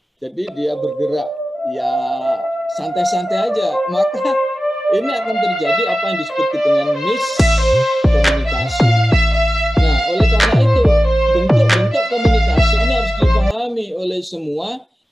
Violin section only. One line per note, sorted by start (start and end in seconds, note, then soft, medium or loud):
0.49 0.65 E5 medium
0.70 1.11 C5 medium
1.13 1.54 D5 medium
1.57 1.73 E5 medium
1.78 2.19 F5 medium
2.22 2.38 E5 loud
2.43 2.84 E5 medium
2.86 3.27 F5 medium
3.29 3.46 E5 medium
3.51 3.67 D5 medium
3.72 3.89 C5 medium
3.94 4.11 D5 medium
4.16 4.56 C5 medium
4.58 4.99 D5 medium
5.03 5.19 E5 medium
5.24 5.64 F5 medium
5.67 5.83 E5 loud
5.88 6.29 E5 medium
6.32 6.48 C5 medium
6.53 6.94 D5 medium
6.96 7.37 C5 medium
7.39 7.56 E5 loud
7.61 8.01 C5 medium
8.04 8.45 D5 medium
8.47 8.64 E5 medium
8.68 9.09 F5 medium
9.12 9.29 E5 loud
9.34 9.74 E5 medium
9.77 10.17 F5 medium
10.20 10.37 E5 medium
10.42 10.58 D5 medium
10.63 10.80 C5 medium
10.85 11.02 D5 medium
11.07 11.47 C5 medium
11.49 11.90 D5 medium
11.93 12.10 E5 medium
12.14 12.55 F5 medium
12.57 12.74 E5 loud
12.79 13.20 E5 medium
13.23 13.39 C5 medium
13.44 13.51 D5 medium